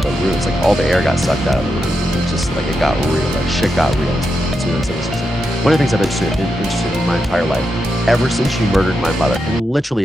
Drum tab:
CC |x-x-x-x-x-x-x-x-|x-x-x-x-x-x-x-x-|x-x-x-x-x-x-x-x-|x-x-x-x-x-x-x-x-|
SD |--------o-------|--------oo------|--------oo------|--------o-------|
BD |o---------o-----|o---------o-----|o---------o-----|o---------o-----|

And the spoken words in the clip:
the room, it's like all the air got sucked out of the room, and it just like it got real, like shit got real one of the things I've been interested in, interested in my entire life, ever since you murdered my mother, and literally